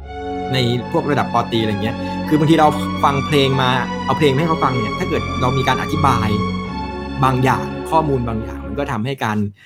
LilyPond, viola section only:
\new Staff \with { instrumentName = "Viola section" } { \time 3/4 \key fis \minor \tempo 4 = 81 << { a'4 cis''4 cis''4 | b'4 b'2 | gis'4 eis'8 gis'8 a'4 | fis'2 eis'8. r16 | } \\ { cis'4 b8 b8 cis'4 | d'4 b2 | cis'4 cis'4 cis'8 b8 | cis'2 cis'8. r16 | } >> }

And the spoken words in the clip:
ในพวกระดับปอตรีอะไรเงี้ยคือบางทีเราฟังเพลงมาเอาเพลงให้เขาฟังเนี่ย ถ้าเกิดเรามีการอธิบายบางอย่างข้อมูลบางอย่าง มันก็ทำให้การ